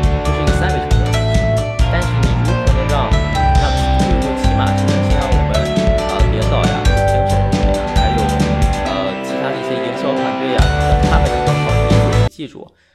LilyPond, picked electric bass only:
\new Staff \with { instrumentName = "Picked electric bass" } { \clef bass \time 4/4 \key d \mixolydian \tempo 4 = 137 d,8 d,4. a,,2 | bes,,8 bes,,4. a,,4 d,8 c,8 | c,8 c,8 r4 g,2 | d,8 d,8 r4 a,,4. g,,8~ |
g,,8 g,,8 r4 d,2 | r1 | d,2 d8 a,,8 a,,8 a,,8 | }